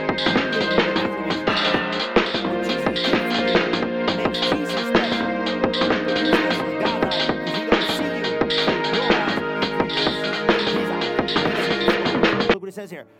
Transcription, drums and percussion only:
0.09 kick
0.18 tambourine
0.26 closed hi-hat, mid tom
0.36 kick, snare
0.52 closed hi-hat
0.61 closed hi-hat
0.71 tambourine
0.78 snare
0.96 closed hi-hat, mid tom
1.05 kick
1.30 kick, closed hi-hat, mid tom
1.47 kick, crash
1.57 tambourine
1.64 closed hi-hat
1.74 kick
1.92 closed hi-hat
2.00 closed hi-hat
2.16 snare, mid tom
2.26 tambourine
2.34 closed hi-hat
2.45 mid tom
2.69 closed hi-hat
2.86 kick
2.96 tambourine
3.04 closed hi-hat
3.13 kick, snare
3.30 closed hi-hat
3.34 closed hi-hat
3.47 tambourine
3.55 snare
3.73 closed hi-hat, mid tom
3.82 kick
4.08 kick, closed hi-hat, mid tom
4.25 kick
4.34 tambourine
4.42 closed hi-hat
4.52 kick
4.69 closed hi-hat
4.77 closed hi-hat
4.95 snare, mid tom
5.04 tambourine
5.12 closed hi-hat
5.21 mid tom
5.46 closed hi-hat
5.64 kick
5.73 tambourine
5.81 closed hi-hat, mid tom
5.90 kick, snare
6.08 closed hi-hat
6.16 closed hi-hat
6.25 tambourine
6.33 snare
6.50 closed hi-hat, mid tom
6.60 kick
6.85 kick, closed hi-hat, mid tom
7.03 kick
7.11 tambourine
7.20 closed hi-hat
7.29 kick
7.47 closed hi-hat
7.54 closed hi-hat
7.72 snare, mid tom
7.81 tambourine
7.89 closed hi-hat
7.99 mid tom
8.24 closed hi-hat
8.41 kick
8.50 tambourine
8.58 closed hi-hat
8.67 kick, snare
8.84 closed hi-hat
8.93 closed hi-hat
9.02 tambourine
9.10 snare
9.27 closed hi-hat, mid tom
9.37 kick
9.62 kick, closed hi-hat
9.80 kick
9.89 tambourine
9.93 closed hi-hat, tambourine
9.97 tambourine
10.02 tambourine
10.07 kick
10.24 closed hi-hat
10.33 closed hi-hat
10.49 snare, mid tom
10.59 tambourine
10.67 closed hi-hat
10.76 mid tom
11.01 closed hi-hat
11.19 kick
11.28 tambourine
11.36 closed hi-hat, mid tom
11.45 kick, snare
11.49 snare
11.53 snare
11.58 snare
11.63 closed hi-hat
11.71 closed hi-hat
11.81 tambourine
11.88 snare
12.05 closed hi-hat, mid tom, high tom
12.15 kick, high tom
12.23 snare
12.32 mid tom
12.40 kick, closed hi-hat, mid tom
12.49 snare

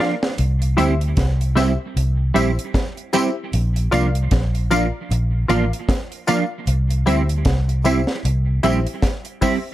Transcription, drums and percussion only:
0.00 snare
0.23 snare
0.38 closed hi-hat
0.62 closed hi-hat
0.78 closed hi-hat, tambourine
1.01 closed hi-hat
1.17 kick, snare, closed hi-hat
1.41 closed hi-hat
1.57 snare, closed hi-hat, tambourine
1.97 closed hi-hat
2.36 closed hi-hat, tambourine
2.59 closed hi-hat
2.74 kick, snare, closed hi-hat
2.97 closed hi-hat
3.13 closed hi-hat, tambourine
3.53 closed hi-hat
3.76 closed hi-hat
3.92 closed hi-hat, tambourine
4.15 closed hi-hat
4.31 kick, snare, closed hi-hat
4.55 closed hi-hat
4.71 closed hi-hat, tambourine
5.12 closed hi-hat
5.49 closed hi-hat, tambourine
5.73 closed hi-hat
5.89 kick, snare, closed hi-hat
6.12 closed hi-hat
6.28 closed hi-hat, tambourine
6.67 closed hi-hat
6.90 closed hi-hat
7.07 closed hi-hat, tambourine
7.29 closed hi-hat
7.45 kick, snare, closed hi-hat
7.69 closed hi-hat
7.85 closed hi-hat, tambourine
8.07 snare
8.25 closed hi-hat
8.63 closed hi-hat, tambourine
8.87 closed hi-hat
9.02 kick, snare, closed hi-hat
9.25 closed hi-hat
9.42 kick, open hi-hat, tambourine

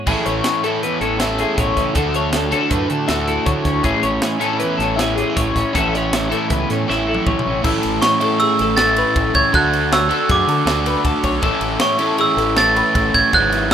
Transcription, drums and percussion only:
0.07 kick, crash
0.26 closed hi-hat
0.44 snare, closed hi-hat
0.64 closed hi-hat
0.83 closed hi-hat
1.01 closed hi-hat
1.20 snare, closed hi-hat
1.39 closed hi-hat
1.58 kick, snare, closed hi-hat
1.77 kick, snare, closed hi-hat
1.95 kick, closed hi-hat
2.14 closed hi-hat
2.33 snare, closed hi-hat
2.52 closed hi-hat
2.71 kick, closed hi-hat
2.90 closed hi-hat
3.08 snare, closed hi-hat
3.28 closed hi-hat
3.46 kick, closed hi-hat
3.65 kick, snare, closed hi-hat
3.84 kick, closed hi-hat
4.03 closed hi-hat
4.22 snare, closed hi-hat
4.41 closed hi-hat
4.60 closed hi-hat
4.80 snare, closed hi-hat
4.99 snare, closed hi-hat
5.18 closed hi-hat
5.37 kick, closed hi-hat
5.56 kick, snare, closed hi-hat
5.75 kick, closed hi-hat
5.95 snare, closed hi-hat
6.13 snare, closed hi-hat
6.32 closed hi-hat
6.50 kick, snare, closed hi-hat
6.70 snare, closed hi-hat
6.90 snare
7.14 high tom
7.27 kick, mid tom
7.39 mid tom
7.64 kick, crash
7.83 snare, ride
8.02 snare, ride
8.21 ride
8.40 ride
8.59 snare, ride
8.77 snare, ride
8.96 ride
9.16 kick, ride
9.35 kick, ride
9.54 kick, ride
9.73 ride
9.92 snare, ride
10.11 ride
10.30 kick, snare, ride
10.48 snare, ride
10.67 snare, ride
10.86 ride
11.05 kick, snare, ride
11.24 kick, ride
11.43 kick, ride
11.61 ride
11.80 snare, ride
11.99 ride
12.18 ride
12.38 snare, ride
12.56 snare, ride
12.76 ride
12.95 kick, ride
13.14 kick, snare, ride
13.33 kick, ride
13.52 snare, ride

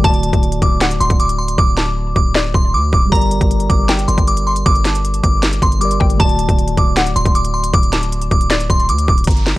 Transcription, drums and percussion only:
0.04 kick, closed hi-hat
0.14 closed hi-hat
0.23 closed hi-hat
0.33 kick, closed hi-hat
0.43 closed hi-hat
0.52 closed hi-hat
0.62 kick, closed hi-hat
0.81 snare, closed hi-hat
0.91 closed hi-hat
1.01 closed hi-hat
1.10 kick, closed hi-hat
1.20 closed hi-hat
1.29 closed hi-hat
1.48 closed hi-hat
1.58 kick
1.77 snare
2.16 kick
2.35 snare
2.54 kick
2.93 kick
3.12 kick, closed hi-hat
3.21 closed hi-hat
3.31 closed hi-hat
3.41 kick, closed hi-hat
3.51 closed hi-hat
3.60 closed hi-hat
3.70 kick, closed hi-hat
3.89 snare, closed hi-hat
3.99 closed hi-hat
4.08 closed hi-hat
4.18 kick, closed hi-hat
4.27 closed hi-hat
4.37 closed hi-hat
4.56 closed hi-hat
4.66 kick, closed hi-hat
4.75 closed hi-hat
4.85 snare, closed hi-hat
4.95 closed hi-hat
5.05 closed hi-hat
5.14 closed hi-hat
5.24 kick, closed hi-hat
5.43 snare, closed hi-hat
5.53 closed hi-hat
5.62 kick, closed hi-hat
5.72 closed hi-hat
5.81 closed hi-hat
5.91 closed hi-hat
6.01 kick
6.10 closed hi-hat
6.20 kick, closed hi-hat
6.29 closed hi-hat
6.39 closed hi-hat
6.49 kick, closed hi-hat
6.58 closed hi-hat
6.68 closed hi-hat
6.77 kick, closed hi-hat
6.96 snare, closed hi-hat
7.06 closed hi-hat
7.16 closed hi-hat
7.25 kick, closed hi-hat
7.35 closed hi-hat
7.45 closed hi-hat
7.64 closed hi-hat
7.74 kick, closed hi-hat
7.83 closed hi-hat
7.93 snare, closed hi-hat
8.03 closed hi-hat
8.12 closed hi-hat
8.21 closed hi-hat
8.31 kick, closed hi-hat
8.41 closed hi-hat
8.50 snare, closed hi-hat
8.60 closed hi-hat
8.70 kick, closed hi-hat
8.80 closed hi-hat
8.89 closed hi-hat
8.98 closed hi-hat
9.08 kick
9.18 closed hi-hat
9.24 closed hi-hat
9.27 kick, closed hi-hat
9.37 closed hi-hat
9.47 snare

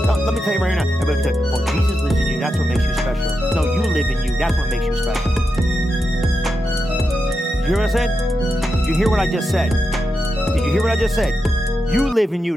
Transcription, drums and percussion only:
0.04 kick, closed hi-hat
0.15 closed hi-hat
0.36 closed hi-hat
0.80 closed hi-hat
1.02 closed hi-hat
1.23 closed hi-hat
1.34 closed hi-hat
1.55 closed hi-hat
1.67 clap, closed hi-hat
1.78 kick
1.89 closed hi-hat
1.99 closed hi-hat
2.10 kick, closed hi-hat
2.54 closed hi-hat
2.75 kick, closed hi-hat
2.97 clap, closed hi-hat
3.29 closed hi-hat
3.52 kick, closed hi-hat
3.63 closed hi-hat
3.84 closed hi-hat
4.28 closed hi-hat
4.49 kick, cross-stick, closed hi-hat
4.71 closed hi-hat
5.03 closed hi-hat
5.15 clap, closed hi-hat
5.26 kick
5.36 kick, cross-stick, closed hi-hat
5.47 closed hi-hat
5.55 kick, closed hi-hat
5.62 closed hi-hat
6.02 closed hi-hat
6.23 kick, closed hi-hat
6.45 clap, closed hi-hat
6.77 closed hi-hat
7.00 kick, closed hi-hat
7.10 closed hi-hat
7.32 closed hi-hat
7.76 closed hi-hat
7.97 closed hi-hat
8.19 closed hi-hat
8.30 closed hi-hat
8.51 closed hi-hat
8.62 clap, closed hi-hat
8.73 kick
8.84 closed hi-hat
8.95 closed hi-hat
9.06 kick, closed hi-hat
9.49 closed hi-hat
9.71 kick, closed hi-hat
9.93 clap, closed hi-hat
10.25 closed hi-hat
10.47 kick, closed hi-hat
10.58 closed hi-hat
10.80 closed hi-hat
11.23 closed hi-hat
11.45 kick, cross-stick, closed hi-hat
11.67 closed hi-hat
11.99 closed hi-hat

